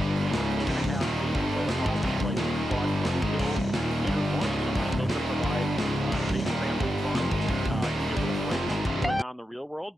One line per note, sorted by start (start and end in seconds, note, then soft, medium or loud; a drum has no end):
0.00 0.30 G1 medium
0.00 0.32 G2 medium
0.00 0.32 D3 loud
0.00 0.32 G3 loud
0.16 open hi-hat medium
0.33 0.65 C#1 loud
0.33 0.66 C#2 medium
0.33 0.66 G#2 loud
0.33 0.67 C#3 loud
0.33 snare loud
0.33 open hi-hat medium
0.50 open hi-hat medium
0.59 snare soft
0.66 0.83 C1 loud
0.66 0.82 C2 loud
0.66 0.83 G2 loud
0.66 0.84 C3 loud
0.66 kick loud
0.66 crash loud
0.84 1.00 C1 medium
0.84 1.00 C2 medium
0.84 1.01 G2 medium
0.84 kick medium
0.84 open hi-hat medium
0.93 snare soft
1.00 1.33 D#1 loud
1.00 1.34 D#2 loud
1.00 1.34 A#2 loud
1.00 1.35 D#3 loud
1.00 snare loud
1.00 open hi-hat medium
1.18 open hi-hat medium
1.34 1.67 G1 loud
1.34 1.68 G2 loud
1.34 1.68 D3 loud
1.34 1.69 G3 loud
1.34 kick loud
1.34 open hi-hat medium
1.52 open hi-hat medium
1.68 1.84 F1 medium
1.68 1.85 F2 loud
1.68 1.86 C3 loud
1.68 1.86 F3 loud
1.68 snare loud
1.68 open hi-hat medium
1.86 2.02 G#1 loud
1.86 2.03 G#2 loud
1.86 2.03 D#3 loud
1.86 2.03 G#3 loud
1.86 kick loud
1.95 snare soft
2.03 2.19 C1 loud
2.03 2.19 C2 loud
2.03 2.20 G2 loud
2.03 2.20 C3 loud
2.03 kick loud
2.03 open hi-hat medium
2.20 2.36 C1 medium
2.20 2.34 C2 medium
2.20 2.34 G2 medium
2.20 kick medium
2.20 open hi-hat medium
2.36 2.68 D#1 medium
2.36 2.71 D#2 medium
2.36 2.71 A#2 loud
2.36 2.71 D#3 loud
2.36 snare loud
2.36 open hi-hat medium
2.54 open hi-hat medium
2.71 3.03 G1 loud
2.71 3.05 G2 medium
2.71 3.05 D3 loud
2.71 3.05 G3 loud
2.71 kick loud
2.71 open hi-hat medium
2.88 open hi-hat medium
3.05 3.21 F1 medium
3.05 3.22 F2 loud
3.05 3.22 C3 loud
3.05 3.22 F3 loud
3.05 snare loud
3.05 open hi-hat medium
3.22 3.38 G#1 medium
3.22 3.38 G#2 loud
3.22 3.39 D#3 loud
3.22 3.40 G#3 loud
3.22 kick loud
3.22 open hi-hat medium
3.39 3.55 C1 loud
3.39 3.56 C2 loud
3.39 3.56 G2 loud
3.39 3.56 C3 loud
3.39 kick loud
3.39 crash loud
3.56 3.72 C1 medium
3.56 3.70 C2 medium
3.56 3.70 G2 medium
3.56 kick medium
3.56 open hi-hat medium
3.73 4.05 D#1 medium
3.73 4.07 D#2 medium
3.73 4.07 A#2 medium
3.73 4.07 D#3 medium
3.73 snare loud
3.73 open hi-hat medium
3.91 open hi-hat medium
4.07 4.39 G1 loud
4.07 4.40 G2 loud
4.07 4.41 D3 medium
4.07 4.41 G3 loud
4.07 kick loud
4.07 open hi-hat medium
4.24 open hi-hat medium
4.41 4.73 C#1 loud
4.41 4.73 C#2 loud
4.41 4.74 G#2 loud
4.41 4.75 C#3 loud
4.41 snare loud
4.41 open hi-hat medium
4.59 open hi-hat medium
4.74 4.91 C1 loud
4.74 4.90 C2 loud
4.74 4.90 G2 loud
4.74 4.92 C3 loud
4.74 kick loud
4.74 open hi-hat medium
4.91 5.08 C1 medium
4.91 5.06 C2 medium
4.91 5.06 G2 medium
4.91 kick loud
4.91 open hi-hat medium
5.08 5.41 D#1 loud
5.08 5.42 D#2 medium
5.08 5.43 A#2 medium
5.08 5.43 D#3 medium
5.08 snare loud
5.08 open hi-hat medium
5.27 open hi-hat medium
5.42 5.75 G1 loud
5.42 5.76 G2 loud
5.42 5.77 D3 loud
5.42 5.77 G3 loud
5.42 kick loud
5.42 open hi-hat medium
5.61 open hi-hat medium
5.77 6.10 C#1 loud
5.77 6.11 C#2 loud
5.77 6.11 G#2 loud
5.77 6.12 C#3 loud
5.77 snare loud
5.77 open hi-hat medium
5.95 open hi-hat medium
6.12 6.28 C1 loud
6.12 6.28 C2 loud
6.12 6.28 G2 loud
6.12 6.29 C3 loud
6.12 kick loud
6.12 crash loud
6.29 6.45 C1 medium
6.29 6.43 C2 medium
6.29 6.43 G2 medium
6.29 kick medium
6.29 open hi-hat medium
6.38 snare soft
6.46 6.78 D#1 loud
6.46 6.79 D#2 medium
6.46 6.79 A#2 loud
6.46 6.80 D#3 loud
6.46 snare loud
6.46 open hi-hat medium
6.63 open hi-hat medium
6.79 7.12 G1 loud
6.79 7.13 G2 medium
6.79 7.14 D3 loud
6.79 7.14 G3 loud
6.79 kick loud
6.79 open hi-hat medium
6.98 open hi-hat medium
7.14 7.30 F1 medium
7.14 7.31 F2 loud
7.14 7.31 C3 medium
7.14 7.31 F3 loud
7.14 snare loud
7.14 open hi-hat medium
7.31 7.47 G#1 loud
7.31 7.48 G#2 medium
7.31 7.48 D#3 loud
7.31 7.49 G#3 loud
7.31 kick loud
7.31 open hi-hat medium
7.40 snare soft
7.48 7.64 C1 loud
7.48 7.65 C2 loud
7.48 7.65 G2 loud
7.48 7.66 C3 loud
7.48 kick loud
7.48 open hi-hat medium
7.65 7.81 C1 medium
7.65 7.79 C2 medium
7.65 7.80 G2 medium
7.65 kick loud
7.65 open hi-hat medium
7.82 8.14 D#1 loud
7.82 8.16 D#2 medium
7.82 8.17 A#2 medium
7.82 8.17 D#3 medium
7.82 snare loud
7.82 open hi-hat medium
8.00 open hi-hat medium
8.17 8.49 G1 loud
8.17 8.50 G2 medium
8.17 8.51 D3 medium
8.17 8.51 G3 loud
8.17 kick loud
8.17 open hi-hat medium
8.34 open hi-hat medium
8.51 8.67 F1 medium
8.51 8.68 F2 medium
8.51 8.68 C3 loud
8.51 8.68 F3 loud
8.51 snare loud
8.68 8.85 G#1 loud
8.68 8.85 G#2 medium
8.68 8.85 D#3 loud
8.68 8.85 G#3 loud
8.68 snare medium
8.85 9.01 C1 medium
8.85 9.01 C2 loud
8.85 9.01 G2 loud
8.85 9.02 C3 loud
8.85 kick loud
8.85 ride loud
9.02 9.18 C1 medium
9.02 9.16 C2 medium
9.02 9.16 G2 medium
9.02 9.22 G5 loud
9.02 kick medium
9.02 ride medium
9.19 ride loud